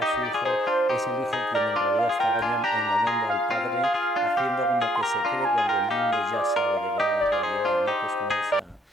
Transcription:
0.01 clean electric guitar D#4 G4, soft synth lead D#5
0.23 soft synth lead D5
0.34 clean electric guitar F4 G#4
0.45 clean electric guitar D#4 G#4, soft synth lead C5
0.67 clean electric guitar D4 F4
0.89 clean electric guitar D#4 G4
1.33 clean electric guitar D#4 G#4
1.54 clean electric guitar G4 A#4, soft synth lead D5
1.76 clean electric guitar D4 F4
1.99 soft synth lead F5
2.09 clean electric guitar F4 G#4
2.19 clean electric guitar F4 A#4, soft synth lead G5
2.42 clean electric guitar D4 F4, soft synth lead G#5
2.64 clean electric guitar D4 G4, soft synth lead A#5
3.07 clean electric guitar F4 G#4
3.29 soft synth lead F5
3.51 clean electric guitar C4 F4
3.84 clean electric guitar F4 G#4
3.94 clean electric guitar F4 G#4
4.16 clean electric guitar D4 F4
4.37 clean electric guitar C4 G4
4.82 clean electric guitar F4 G#4
4.95 soft synth lead C6
5.01 clean electric guitar G4 A#4, soft synth lead A#5
5.25 clean electric guitar D4 F4
5.45 soft synth lead G#5
5.58 clean electric guitar F4 G#4
5.66 clean electric guitar F4 A#4, soft synth lead G5
5.89 clean electric guitar D#4 G4, soft synth lead F5
6.13 clean electric guitar F4 G#4
6.33 soft synth lead D5
6.56 clean electric guitar F4 A#4
6.77 soft synth lead F5
6.98 clean electric guitar D#4 G4, soft synth lead D#5
7.21 soft synth lead D5
7.32 clean electric guitar F4 G#4
7.43 clean electric guitar D#4 G#4, soft synth lead C5
7.65 clean electric guitar D4 F4
7.87 clean electric guitar D#4 G4
8.30 clean electric guitar D#4 G#4
8.52 clean electric guitar G4 A#4, soft synth lead D5

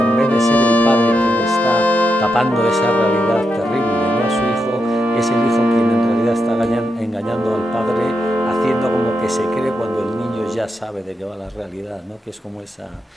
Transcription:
Already playing: bassoon C3, viola A#3, cor anglais G4, cornet D#5
0.19 cornet C5
0.28 bassoon A#2, viola A#3, cor anglais F4, cornet D5
1.12 cornet C5
1.40 bassoon F3, viola A3, cor anglais F4
2.50 bassoon D#3, viola G3, cor anglais G4, cornet A#4
3.35 cornet A4
3.50 cornet G4
3.63 bassoon D3, viola A3, cor anglais D4, cornet F4
4.20 bassoon C3, cornet G4
4.78 bassoon A#2, viola A#3, cor anglais D4, cornet F4
7.22 bassoon F2, viola A3, cor anglais C4, cornet F4

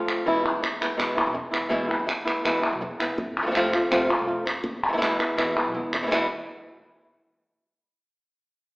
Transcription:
Already playing: nylon-string guitar F3 A3 C4 F4
0.08 clap
0.26 upright bass E2, nylon-string guitar B2 E3 G#3 B3 E4
0.45 nylon-string guitar G#3 B3 E4, clap
0.53 upright bass E2
0.62 muted nylon-string guitar stroke, clap
0.81 nylon-string guitar G#3 B3 E4, clap
0.97 upright bass E2, nylon-string guitar B2 E3 G#3 B3 E4, clap
1.17 nylon-string guitar G#3 B3 E4, clap
1.27 upright bass B1
1.33 upright bass E2, muted nylon-string guitar stroke
1.51 nylon-string guitar G#3 B3 E4, clap
1.69 upright bass E2, nylon-string guitar B2 E3 G#3 B3 E4
1.88 nylon-string guitar G#3 B3 E4, clap
2.00 upright bass E2
2.07 muted nylon-string guitar stroke, clap
2.25 nylon-string guitar G#3 B3 E4, clap
2.44 upright bass E2, nylon-string guitar B2 E3 G#3 B3 E4, clap
2.62 nylon-string guitar G#3 B3 E4, clap
2.72 upright bass B1
2.81 upright bass E2, muted nylon-string guitar stroke
2.99 nylon-string guitar G#3 B3 E4, clap
3.18 upright bass F2, muted nylon-string guitar stroke
3.42 nylon-string guitar F3 A3 C4 F4
3.46 upright bass F2, nylon-string guitar F3 A3 C4 F4
3.51 nylon-string guitar F3 A3 C4 F4
3.55 nylon-string guitar C3 F3 A3 C4 F4, clap
3.73 nylon-string guitar A3 C4 F4, clap
3.91 upright bass F2, nylon-string guitar C3 F3 A3 C4 F4, clap
4.09 nylon-string guitar A3 C4 F4
4.19 upright bass C2
4.27 upright bass F2, nylon-string guitar A3 C4 F4
4.46 muted nylon-string guitar stroke, clap
4.64 upright bass E2, muted nylon-string guitar stroke
4.88 nylon-string guitar E3 G#3 B3 E4
4.93 upright bass E2, nylon-string guitar E3 G#3 B3 E4
4.97 nylon-string guitar E3 G#3 B3 E4
5.02 nylon-string guitar B2 E3 G#3 B3 E4, clap
5.19 nylon-string guitar G#3 B3 E4, clap
5.37 upright bass E2, nylon-string guitar B2 E3 G#3 B3 E4, clap
5.56 nylon-string guitar G#3 B3 E4
5.65 upright bass B1
5.75 upright bass E2, nylon-string guitar G#3 B3 E4
5.93 muted nylon-string guitar stroke, clap
6.02 nylon-string guitar B2 E3 G#3 B3 E4
6.07 upright bass E2, nylon-string guitar B2 E3 G#3 B3 E4
6.11 nylon-string guitar E2 B2 E3 G#3 B3 E4, clap

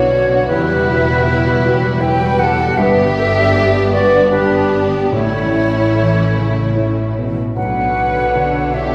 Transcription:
Already playing: grand piano B1 B3 D4 F#4, double bass section B1, cello section B2, harp B2 D3 A#3 B3 D4 C#5 C#6, viola section F#3 D4, french horn section E4, violin section F#4, flute C#5
0.11 viola section D3 C#4, violin section D4, french horn section F#4
0.23 harp C#3
0.29 viola section F#3 D4, violin section F#4
0.47 double bass section E1, harp E2, cello section E2, grand piano E2, viola section F#3 E4, violin section E4 G4, french horn section G4, flute B4
0.67 viola section G3 G4, violin section F#4
0.74 harp B2
0.87 viola section F#3 E4, french horn section F#4, violin section G4
1.01 harp B3
1.06 viola section G3 G4, violin section F#4
1.25 viola section F#3 E4, harp G3, grand piano B3, french horn section E4, violin section G4
1.44 viola section G3 G4, violin section F#4
1.52 harp E5
1.64 viola section F#3 E4, french horn section F#4, violin section G4
1.77 harp E4
1.83 viola section G3 G4, violin section F#4
2.01 viola section F#3 E4, french horn section G4, grand piano G4 B4, violin section G4 B4, harp E5, flute G5
2.20 viola section G3 G4, violin section F#4
2.29 harp B4
2.39 viola section F#3 E4, violin section G4 A4, flute F#5
2.54 harp B2
2.59 viola section G3 G4, violin section F#4
2.77 double bass section G1, grand piano G2, cello section G2, harp G2, viola section B3 D4, violin section G4, french horn section B4, flute E5
3.05 harp D3
3.17 french horn section A4
3.29 harp B3
3.53 grand piano B3, harp D4, french horn section G4
3.80 harp D5
3.92 violin section F#4, french horn section B4, flute D5
4.06 harp G4
4.31 viola section B3 D4, violin section D4, french horn section G4, grand piano G4 B4, flute B4, harp D5
4.35 violin section G4
4.60 harp G4
4.87 harp D3
5.12 double bass section A1, grand piano A2, cello section A2, harp A2, viola section A3 C#4, french horn section E4, violin section E4, flute C#5
5.42 harp E3
5.69 harp A3
5.95 cello section E3, grand piano A3, harp E4
6.23 harp C#5
6.36 cello section C#3
6.51 harp E4
6.75 cello section A2, grand piano E4 C#5, harp C#5
7.04 harp E4
7.17 cello section B2
7.32 harp E3
7.56 double bass section B1, grand piano B1, cello section B2, harp B2, viola section D3 C#5, violin section D4 B4, french horn section F#4, flute F#5
7.84 harp B3
8.10 harp D3
8.35 grand piano D3, french horn section D4, harp D4
8.62 harp C#5
8.74 french horn section E4, violin section G4, flute E5
8.88 harp D4

